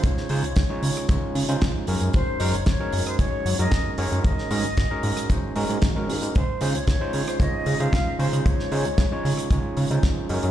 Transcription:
<<
  \new Staff \with { instrumentName = "Flute" } { \time 4/4 \key des \major \tempo 4 = 114 des''2 r2 | c''8. des''16 des''8. c''16 des''8. ees''8. des''8 | ees''2 r2 | c''8. des''16 des''8. c''16 ees''8. f''8. c''8 |
des''2 r2 | }
  \new Staff \with { instrumentName = "Tine electric piano" } { \time 4/4 \key des \major <aes des' ees' f' c''>8 <aes des' ees' f' c''>16 r8 <aes des' ees' f' des''>8. <aes des' ees' f' des''>8. <aes des' ees' f' c''>8. <aes des' ees' ges' bes'>8~ | <aes des' ees' ges' bes'>8 <aes des' ees' ges' bes'>16 r8 <aes des' ees' ges' bes'>8. <aes des' ees' ges' des''>8. <aes des' ees' ges' bes'>8. <aes des' ees' ges' bes'>8~ | <aes des' ees' ges' bes'>8 <aes des' ees' ges' bes'>16 r8 <aes des' ees' ges' bes'>8. <aes des' ees' ges' c''>8 <aes des' ees' ges' bes'>8 r16 <aes des' ees' ges' bes'>8. | r8 <aes des' ees' f' c''>16 r8 <aes des' ees' f' c''>8. <aes des' ees' f' des''>8. <aes des' ees' f' c''>8. <aes des' ees' f' c''>8~ |
<aes des' ees' f' c''>8 <aes des' ees' f' c''>16 r8 <aes des' ees' f' des''>8. <aes des' ees' f' des''>8. <aes des' ees' f' c''>8. <aes des' ees' ges' bes'>8 | }
  \new Staff \with { instrumentName = "Analog synth bass" } { \clef bass \time 4/4 \key des \major des,16 r16 des16 des,16 des,16 r16 des16 r16 des,16 r16 des16 des16 des,16 r16 ges,16 ges,16 | ges,,16 r16 ges,16 ges,,16 ges,,16 r16 ges,16 r16 ges,,16 r16 ges,16 ges,16 ges,,16 r16 ges,16 ges,16 | aes,,16 r16 aes,16 aes,,16 aes,,16 r16 aes,16 r16 aes,,16 r16 aes,16 aes,16 aes,,8 aes,16 aes,16 | des,16 r16 des16 des,16 des,16 r16 des16 r16 des,16 r16 des16 des16 des,16 r16 des16 des16 |
des,16 r16 des16 des,16 des,16 r16 des16 r16 des,16 r16 des16 des16 des,16 r16 ges,16 ges,16 | }
  \new DrumStaff \with { instrumentName = "Drums" } \drummode { \time 4/4 <hh bd>16 sn16 hho16 hh16 <hh bd sn>8 hho16 <hh ss>16 <hh bd>8 hho16 hh16 <hh bd sn>8 hho16 hh16 | <hh bd>8 hho16 hh16 <hh bd sn>8 hho16 <hh ss>16 <hh bd>8 hho16 hh16 <hh bd sn>8 hho16 hh16 | <hh bd>16 sn16 hho16 hh16 <hh bd sn>8 hho16 <hh ss>16 <hh bd>8 hho16 hh16 <hh bd sn>8 hho16 hh16 | <hh bd>8 hho16 hh16 <hh bd sn>8 hho16 <hh ss>16 <hh bd>8 hho16 hh16 <hh bd sn>8 hho16 hh16 |
<hh bd>16 sn16 hho16 hh16 <hh bd sn>8 hho16 <hh ss>16 <hh bd>8 hho16 hh16 <hh bd sn>8 hho16 hh16 | }
>>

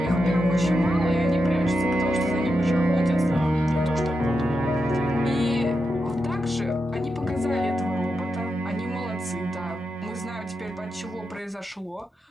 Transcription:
<<
  \new Staff \with { instrumentName = "Grand piano" } { \time 4/4 \key fis \major \tempo 4 = 62 b,,16 b16 cis''16 dis'16 fis,16 b16 cis''16 dis'16 fis,16 b16 cis''16 dis'16 fis,16 b16 cis''16 dis'16 | dis,16 ais16 dis''16 fis'16 ais,16 ais16 dis''16 fis'16 ais,16 ais16 dis''16 fis'16 ais,16 ais16 dis''16 fis'16 | <fis, fis ais fis' cis'' fis''>1 | }
  \new Staff \with { instrumentName = "Cello" } { \clef bass \time 4/4 \key fis \major eis2 fis4 eis4 | dis4 cis2 r4 | fis1 | }
>>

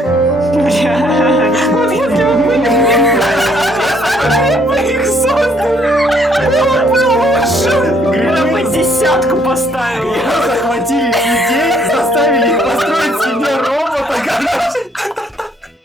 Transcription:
<<
  \new Staff \with { instrumentName = "Harp" } { \time 4/4 \key bes \major \tempo 4 = 54 <f,, f, c''>4 <c'' f''>4 bes,,4 <bes' f''>4 | d,4 <bes' f''>4 <ees, g' bes' ees''>4 <f, f' a' ees''>4 | <bes,, f' bes' d''>1 | }
  \new Staff \with { instrumentName = "Bassoon" } { \time 4/4 \key bes \major c'16 d'8. ees'8 ees'16 r16 d'8 bes8 g8 a8 | bes16 c'8. d'8 d'8 \tuplet 3/2 { c'4 bes8 g4 c'8 } | c'8. r16 bes4. bes8 g8 a8 | }
>>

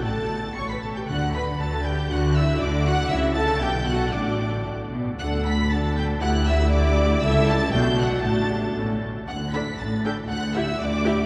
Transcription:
<<
  \new Staff \with { instrumentName = "Violin section" } { \time 2/4 \key d \major \tempo 4 = 118 a'''4 cis''''16 b'''16 a'''16 g'''16 | fis'''8 b'''8 a'''8 g'''8 | fis'''8 e'''8 d'''8 fis'''8 | e'''8 a'''8 g'''8 fis'''8 |
d'''4 r4 | fis'''8 b'''8 a'''8 g'''8 | fis'''8 e'''8 d'''4 | e'''8 a'''8 g'''8 fis'''8 |
a'''4 r4 | fis'''8 b'''8 a'''8 g'''8 | fis'''8 e'''8 d'''4 | }
  \new Staff \with { instrumentName = "Violin section" } { \time 2/4 \key d \major a''4 cis'''16 b''16 a''16 g''16 | fis''8 b''8 a''8 g''8 | fis''8 e''8 d''8 fis''8 | e''8 a''8 g''8 fis''8 |
d''4 r4 | fis''8 b''8 a''8 g''8 | fis''8 e''8 d''4 | e''8 a''8 g''8 fis''8 |
a''4 r4 | fis''8 b''8 a''8 g''8 | fis''8 e''8 d''4 | }
  \new Staff \with { instrumentName = "Viola section" } { \time 2/4 \key d \major << { a'4 cis''16 b'16 a'16 g'16 | fis'8 b'8 a'8 g'8 | fis'8 e'8 d'8 fis'8 | e'8 a'8 g'8 fis'8 |
d'4 r4 | a'4 a'4 | g'4 g'4 | a'4 fis'4 |
fis'8 g'8 a'8 r8 | r8 a'16 r8. a'16 r16 | r8 g'16 r8. g'16 r16 | } \\ { r2 | r2 | r2 | r2 |
r2 | d'4 d'4 | e'4 e'4 | e'4 d'4 |
d'4 cis'8 r8 | r8 d'16 r8. d'16 r16 | r8 e'16 r8. e'16 r16 | } >> }
  \new Staff \with { instrumentName = "Cello section" } { \clef bass \time 2/4 \key d \major a,4 a,8 r8 | d4 d4 | d4 d4 | cis4 b,4 |
a,4 a,8 b,8 | d,2 | d,2 | cis,4 b,4 |
a,4 a,8 r8 | d,4 a,4 | d,4 d,4 | }
  \new Staff \with { instrumentName = "Double bass section" } { \clef bass \time 2/4 \key d \major a,,4 a,,8 r8 | d,4 d,4 | d,4 d,4 | cis,4 b,,4 |
a,,4. r8 | d,2 | d,2 | cis,4 b,,4 |
a,,4 a,,8 r8 | d,4 a,,4 | d,4 d,4 | }
>>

